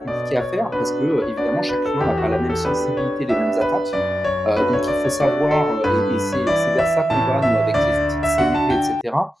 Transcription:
0.07 B2 D5
0.40 C#5
0.72 B3 D4 F#4 B4
1.22 C#5
1.37 B3 D4 F#4 D5
1.69 B4
1.85 A4
2.01 E2 G4
2.17 F#4
2.32 G4
2.50 A4
2.65 B3 D4 G4 B4
2.97 C#5
3.29 B3 D4 G4 E5
3.61 B4
3.93 F#2 D5
4.24 C#5
4.56 A3 D4 F#4 B4
4.73 C#5
4.88 D5
5.05 C#5
5.20 A3 D4 F#4 D5
5.51 A4
5.84 G2 B4
6.33 C#5
6.47 E3 E4 D5
6.79 E5
7.10 A2 E3 C#4 E4 A5
7.42 E5
7.74 D2 D5
8.23 E5
8.38 D3 D4 F#4 F#5
8.55 A5
8.70 G5

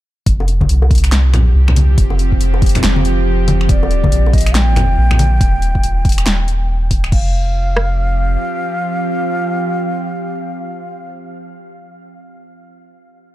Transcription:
0.26 F1 F3 C4 G4, kick, closed hi-hat
0.40 high bongo
0.48 closed hi-hat
0.61 kick, high conga
0.69 C2, closed hi-hat
0.82 high bongo
0.91 kick, closed hi-hat
0.95 closed hi-hat
0.98 closed hi-hat
1.04 finger snap, closed hi-hat
1.12 snare, clap, closed hi-hat
1.29 B1
1.34 finger snap, closed hi-hat, low conga
1.55 C2
1.68 finger snap, low conga
1.76 open hi-hat, high conga
1.98 F1, kick, closed hi-hat
2.10 high bongo
2.19 closed hi-hat
2.32 kick
2.41 F1, closed hi-hat
2.54 high bongo
2.62 kick, closed hi-hat
2.66 closed hi-hat
2.69 closed hi-hat
2.75 finger snap, closed hi-hat, low conga
2.84 F1, snare, clap, closed hi-hat
2.96 high conga
3.05 closed hi-hat
3.48 open hi-hat, high conga
3.61 finger snap
3.69 D#1 D#3 A#3 F4 D5, kick, closed hi-hat
3.83 high bongo
3.91 closed hi-hat
4.04 kick, high conga
4.12 A#1, closed hi-hat
4.26 high bongo
4.33 D#5, kick, closed hi-hat
4.38 closed hi-hat
4.41 closed hi-hat
4.46 finger snap, closed hi-hat
4.55 G5, snare, clap, closed hi-hat
4.76 finger snap, closed hi-hat, low conga
4.98 A#1
5.11 finger snap, low conga
5.19 open hi-hat, high conga
5.41 D#1, kick, closed hi-hat
5.62 closed hi-hat
5.75 kick
5.83 D#1, closed hi-hat
6.05 kick, closed hi-hat
6.09 closed hi-hat
6.12 closed hi-hat
6.18 finger snap, closed hi-hat
6.26 D#1, snare, clap, closed hi-hat
6.48 closed hi-hat
6.91 D#1, kick, open hi-hat
7.04 finger snap, closed hi-hat
7.12 F1 F3 C4 G4 F5, kick, crash
7.77 cross-stick

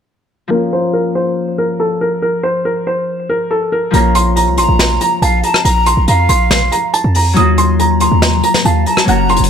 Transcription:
0.48 F3 A#3 A#4
0.52 C#4 F4
0.73 C5
0.93 A#4
1.15 C5
1.58 A#4
1.80 A4
2.01 A#4
2.22 A#4
2.43 C5
2.65 A#4
2.87 C5
3.29 A#4
3.51 A4
3.72 A#4
3.91 A#1 F3 A#3 C#4 A#5, closed hi-hat
3.95 F4 A#4
4.15 C6, closed hi-hat
4.36 A#5, closed hi-hat
4.47 C2
4.57 A#1 A#5 C6, closed hi-hat
4.68 A#1
4.79 snare, closed hi-hat
5.01 A#5, closed hi-hat
5.22 A#1 F5 A5, closed hi-hat
5.43 A5 A#5, closed hi-hat
5.54 cross-stick
5.65 A#1 A#5, closed hi-hat
5.86 C6, closed hi-hat
5.97 A#1
6.08 F2 F5 A#5, closed hi-hat
6.29 A#1 C6, closed hi-hat
6.51 snare, closed hi-hat
6.72 A#5, closed hi-hat
6.94 A5, closed hi-hat
7.04 F2
7.15 A#5, open hi-hat
7.33 D#2 F#3 A#3 D#4 D#6, closed hi-hat
7.38 F4 F#4
7.58 C6, closed hi-hat
7.79 A#5, closed hi-hat
8.00 A#5 C6, closed hi-hat
8.12 D#2
8.22 snare, closed hi-hat
8.43 A#5, closed hi-hat
8.54 snare
8.65 D#2 F5 A5, closed hi-hat
8.86 A5 A#5, closed hi-hat
8.97 cross-stick
9.04 F#1 F#3 A#3 C#4 A#5, closed hi-hat
9.09 F#4 A#4 F#5
9.29 C6, closed hi-hat
9.36 F1, closed hi-hat
9.44 closed hi-hat

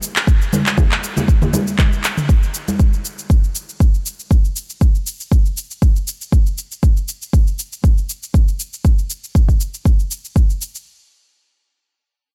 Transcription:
0.03 shaker
0.16 clap, shaker
0.27 kick, shaker
0.42 shaker
0.53 mid tom, high conga, shaker
0.66 clap, shaker
0.77 kick, low conga, shaker
0.92 clap, shaker
1.04 shaker
1.17 high conga, low conga, shaker
1.28 kick, shaker
1.42 mid tom, low conga, shaker
1.53 high conga, low conga, shaker
1.67 shaker
1.79 kick, clap, mid tom, high conga, shaker
1.93 shaker
2.04 clap, shaker
2.17 mid tom, shaker
2.29 kick, shaker
2.43 shaker
2.55 shaker
2.68 high conga, shaker
2.80 kick, shaker
2.93 shaker
3.05 shaker
3.19 shaker
3.30 kick, shaker
3.44 shaker
3.56 shaker
3.69 shaker
3.80 kick, shaker
3.94 shaker
4.06 shaker
4.20 shaker
4.31 kick, shaker
4.45 shaker
4.56 shaker
4.70 shaker
4.81 kick, shaker
4.95 shaker
5.07 shaker
5.20 shaker
5.32 kick, shaker
5.46 shaker
5.57 shaker
5.71 shaker
5.82 kick, shaker
5.96 shaker
6.08 shaker
6.21 shaker
6.32 kick, shaker
6.47 shaker
6.58 shaker
6.72 shaker
6.83 kick, shaker
6.97 shaker
7.09 shaker
7.22 shaker
7.33 kick, shaker
7.47 shaker
7.59 shaker
7.73 shaker
7.84 kick, shaker
7.98 shaker
8.10 shaker
8.23 shaker
8.34 kick, shaker
8.48 shaker
8.60 shaker
8.73 shaker
8.85 kick, shaker
8.99 shaker
9.10 shaker
9.24 shaker
9.35 kick, shaker
9.49 kick, shaker
9.61 shaker
9.74 shaker
9.85 kick, shaker
9.99 shaker
10.11 shaker
10.25 shaker
10.36 kick, shaker
10.50 shaker
10.62 shaker
10.75 shaker

